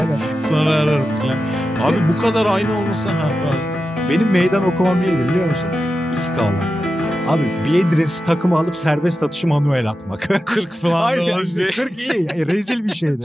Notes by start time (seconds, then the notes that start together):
0.00 A2 A3 A4
0.21 A2 C4 C5
0.43 A3 C4 C5
0.66 E4 E5
0.87 A2 D4 D5
1.10 A2
1.20 C4 C5
1.31 E3
1.53 C4
1.76 A2
1.97 A2
2.20 A3
2.64 A2
2.86 A2
3.08 E3
3.30 C4
3.52 E3
3.74 E3
3.96 B3
4.40 E3
4.62 E3
4.85 G3
5.07 E4
5.28 E3
5.50 E3
5.73 B3
6.17 E3
6.39 E3
6.61 G3
6.83 E4
6.99 E3
7.03 A3 C4
7.11 E4